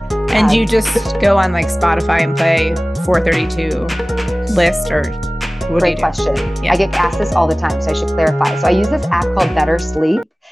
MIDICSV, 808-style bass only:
0, 0, Header, 1, 2, 480
1, 0, Start_track
1, 0, Tempo, 379747
1, 130, Time_signature, 4, 2, 24, 8
1, 12929, End_track
2, 0, Start_track
2, 0, Title_t, "808-style bass"
2, 0, Program_c, 0, 38
2, 130, Note_on_c, 0, 32, 114
2, 361, Note_off_c, 0, 32, 0
2, 370, Note_on_c, 0, 32, 106
2, 483, Note_off_c, 0, 32, 0
2, 491, Note_on_c, 0, 32, 107
2, 1297, Note_off_c, 0, 32, 0
2, 1330, Note_on_c, 0, 32, 105
2, 1561, Note_off_c, 0, 32, 0
2, 1571, Note_on_c, 0, 39, 107
2, 2031, Note_off_c, 0, 39, 0
2, 2051, Note_on_c, 0, 37, 113
2, 2741, Note_off_c, 0, 37, 0
2, 2770, Note_on_c, 0, 49, 102
2, 3231, Note_off_c, 0, 49, 0
2, 3251, Note_on_c, 0, 37, 111
2, 3731, Note_on_c, 0, 53, 101
2, 3750, Note_off_c, 0, 37, 0
2, 3850, Note_on_c, 0, 37, 101
2, 3869, Note_off_c, 0, 53, 0
2, 3964, Note_off_c, 0, 37, 0
2, 3971, Note_on_c, 0, 35, 114
2, 4201, Note_off_c, 0, 35, 0
2, 4210, Note_on_c, 0, 47, 107
2, 4325, Note_off_c, 0, 47, 0
2, 4330, Note_on_c, 0, 35, 103
2, 5137, Note_off_c, 0, 35, 0
2, 5171, Note_on_c, 0, 35, 105
2, 5401, Note_off_c, 0, 35, 0
2, 5409, Note_on_c, 0, 35, 113
2, 5871, Note_off_c, 0, 35, 0
2, 5890, Note_on_c, 0, 27, 104
2, 6251, Note_on_c, 0, 39, 104
2, 6270, Note_off_c, 0, 27, 0
2, 6431, Note_on_c, 0, 27, 103
2, 6450, Note_off_c, 0, 39, 0
2, 6602, Note_off_c, 0, 27, 0
2, 6611, Note_on_c, 0, 27, 108
2, 7071, Note_off_c, 0, 27, 0
2, 7092, Note_on_c, 0, 25, 104
2, 7782, Note_off_c, 0, 25, 0
2, 7811, Note_on_c, 0, 32, 111
2, 8041, Note_off_c, 0, 32, 0
2, 8050, Note_on_c, 0, 32, 110
2, 8162, Note_off_c, 0, 32, 0
2, 8170, Note_on_c, 0, 32, 108
2, 8976, Note_off_c, 0, 32, 0
2, 9010, Note_on_c, 0, 32, 107
2, 9240, Note_off_c, 0, 32, 0
2, 9249, Note_on_c, 0, 39, 110
2, 9710, Note_off_c, 0, 39, 0
2, 9728, Note_on_c, 0, 37, 112
2, 10420, Note_off_c, 0, 37, 0
2, 10449, Note_on_c, 0, 49, 108
2, 10910, Note_off_c, 0, 49, 0
2, 10930, Note_on_c, 0, 37, 110
2, 11409, Note_on_c, 0, 53, 102
2, 11428, Note_off_c, 0, 37, 0
2, 11529, Note_on_c, 0, 37, 101
2, 11548, Note_off_c, 0, 53, 0
2, 11644, Note_off_c, 0, 37, 0
2, 11650, Note_on_c, 0, 35, 112
2, 11880, Note_off_c, 0, 35, 0
2, 11891, Note_on_c, 0, 47, 109
2, 12006, Note_off_c, 0, 47, 0
2, 12011, Note_on_c, 0, 35, 106
2, 12586, Note_off_c, 0, 35, 0
2, 12929, End_track
0, 0, End_of_file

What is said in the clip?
And um, you just go on like Spotify and play 432 list or what Great question. Yeah. I get asked this all the time, so I should clarify. So I use this app called Better Sleep,